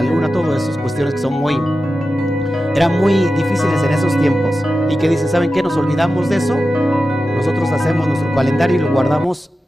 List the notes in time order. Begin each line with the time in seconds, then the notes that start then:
Already playing: G#2 B3 B4 C#5 D#5 F#5
0.08 F#3 G#4 G#5
0.43 D#4 C#5 D#5
0.61 C#3 D#5
0.78 F#4 F#5
0.96 G#4
1.13 B3 B4
1.31 F#5 G#5
1.48 G#2 D#3 D#4 B4 D#5 C#6
1.66 D#4
1.83 C#3 C#4 C#5
2.01 C#4 B4
2.19 G#3 B4 B5
2.53 D#4 C#5 D#5
2.71 C#3 D#5
2.89 G#4 G#5
3.06 B4
3.24 C#4 B4
3.41 G#5 B5
3.59 D#3 D#4 D#5 C#6
3.77 D#4
3.94 C#3 C#4 C#5
4.11 C#4 B4
4.29 G#3 B4 B5
4.64 D#4 C#5 D#5
4.82 C#3 D#5
4.99 G#4 G#5
5.17 B4
5.34 C#4 B4
5.52 G#5 B5
5.69 G#2 D#3 D#4 B4 D#5 B5
5.87 C#4
6.05 C#3 C#4 C#5
6.22 B3 B4
6.40 F#3 G#4 G#5
6.57 B4
6.75 C#4 D#4 C#5 D#5
6.92 C#3 D#5 B5
7.10 F#4 F#5
7.27 G#4
7.45 B3 B4
7.62 F#5 G#5
7.80 D#3 D#4 D#5 B5
7.98 C#4
8.15 C#3 C#4 C#5
8.32 B3 B4
8.50 F#3 G#4 G#5
8.68 B4
8.85 C#4 D#4 C#5 D#5
9.03 C#3 D#5 B5
9.20 F#4 F#5